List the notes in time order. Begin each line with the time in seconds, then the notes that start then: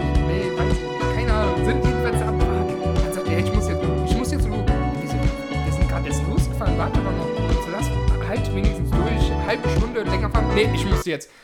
Already playing: E3 A3 B3 D4 F#4 B4 B5
0.00 C#2 D4 F#4 B4 E5, closed hi-hat
0.15 D2 D4 F#4 B4 E5, kick, closed hi-hat, muted conga
0.42 muted clean electric guitar stroke, closed hi-hat, muted conga
0.57 D2 F#3 B3 D4 E4 F#4 B4 E5, closed hi-hat
0.70 muted clean electric guitar stroke, kick, snare, high conga
0.86 muted clean electric guitar stroke, closed hi-hat
0.99 B1 F#3 B3 D4 E4 F#4 B4 E5, open hi-hat
1.14 muted clean electric guitar stroke, closed hi-hat, low conga
1.28 D2, muted clean electric guitar stroke, kick, closed hi-hat
1.42 F#3 B3 D4 E4 F#4 B4 E5, closed hi-hat
1.55 B1 E3 A3 B3 D4 F#4 B4 F#5, closed hi-hat, muted conga, low conga
1.70 muted clean electric guitar stroke, closed hi-hat
1.84 D2 F#3 B3 E4 B4, kick, snare, high conga
1.98 muted clean electric guitar stroke
2.13 D2 D4 F#4 G4 B4 E5 G5, open hi-hat, high conga
2.21 A4 A5
2.25 B4 B5, muted clean electric guitar stroke, closed hi-hat
2.35 C#5 C#6
2.39 E2 E3 G3 B3 D4 F4 G4 B4 D5 F#5 D6, kick, closed hi-hat, muted conga
2.49 F#4
2.55 closed hi-hat
2.69 muted clean electric guitar stroke, closed hi-hat, muted conga
2.81 E2 D4 G4 B4 F#5, closed hi-hat
2.96 muted clean electric guitar stroke, kick, snare, high conga
3.11 muted clean electric guitar stroke
3.25 G2 D4 G4 B4 F#5, closed hi-hat
3.39 muted clean electric guitar stroke, closed hi-hat, low conga
3.53 E2, muted clean electric guitar stroke, kick, closed hi-hat
3.67 muted clean electric guitar stroke, closed hi-hat
3.81 D2 E3 G3 B3 D4 F#4 G4 B4 F#5, closed hi-hat, muted conga, low conga
3.95 D4 G4 B4 F#5, closed hi-hat
4.09 D4 G4 B4 F#5, kick, snare, high conga
4.25 E2, muted clean electric guitar stroke
4.38 G1, muted clean electric guitar stroke, kick, open hi-hat, high conga
4.52 A1 D4 G4 B4 F#5, closed hi-hat
4.66 B1 D3 A3 B3 C#4 D4 F#4 A4 C#5 F#5 C#6, kick, closed hi-hat, muted conga
4.83 closed hi-hat
4.95 muted clean electric guitar stroke, closed hi-hat, muted conga
5.10 B1 D4 A4 C#5 F#5, closed hi-hat
5.23 muted clean electric guitar stroke, kick, snare, high conga
5.38 muted clean electric guitar stroke, closed hi-hat
5.51 D2 D4 A4 C#5 F#5, closed hi-hat
5.66 muted clean electric guitar stroke, closed hi-hat, low conga
5.80 B1, muted clean electric guitar stroke, kick, closed hi-hat
5.95 muted clean electric guitar stroke, closed hi-hat
6.09 D2 D4 A4 C#5 A5, closed hi-hat, low conga
6.23 muted clean electric guitar stroke, closed hi-hat
6.37 B1, kick, snare, high conga
6.51 C#4 C#5, muted clean electric guitar stroke
6.61 D3 D4 D5
6.66 G1 A3 B3 C#4 D4 E4 A4 C#5 E5 F#5, kick, snare, open hi-hat, high conga
6.76 F#4 F#5
6.80 G4 G5, muted clean electric guitar stroke, closed hi-hat
6.88 A4 A5
6.93 A1 D3 E3 A3 B3 D4 G4 B4 E5 B5, kick, closed hi-hat, muted conga
7.09 closed hi-hat
7.22 muted clean electric guitar stroke, closed hi-hat, muted conga
7.36 A1 D4 G4 B4 E5, closed hi-hat
7.49 muted clean electric guitar stroke, kick, snare, high conga
7.66 muted clean electric guitar stroke
7.79 B1 D4 G4 B4 E5, closed hi-hat
7.92 muted clean electric guitar stroke, closed hi-hat, low conga
8.08 A1, muted clean electric guitar stroke, kick, closed hi-hat
8.23 muted clean electric guitar stroke
8.36 G1 D4 G4 B4 E5, closed hi-hat, low conga
8.50 D4 G4 B4 E5, closed hi-hat
8.63 D4 G4 B4 E5, kick, snare, high conga
8.78 B1, muted clean electric guitar stroke
8.91 D2 D3 E3 F#3 A3 B3 D4 E4 A4 A5, muted clean electric guitar stroke, kick, snare, open hi-hat, high conga
9.01 F#4
9.07 C#2 D4 F#4 B4 E5, closed hi-hat
9.21 D2 D4 F#4 B4 E5, kick, closed hi-hat, muted conga
9.48 muted clean electric guitar stroke, closed hi-hat, muted conga
9.63 D2 F#3 B3 D4 E4 F#4 B4 E5, closed hi-hat
9.76 muted clean electric guitar stroke, kick, snare, high conga
9.91 muted clean electric guitar stroke
10.05 B1 F#3 B3 D4 E4 F#4 B4 E5, open hi-hat
10.19 muted clean electric guitar stroke, closed hi-hat, low conga
10.33 B1 C#3 D#3 A3 B3 C#4 D#4 F#4 B4 B5, muted clean electric guitar stroke, kick, closed hi-hat
10.49 F#3 A3 D#4 A4, muted clean electric guitar stroke
10.62 A1 C#4 F#4 A4 F#5, closed hi-hat, muted conga, low conga
10.77 C#4 F#4 A4 D#5, closed hi-hat
10.92 F#3 A3 D#4 A4, kick, snare, high conga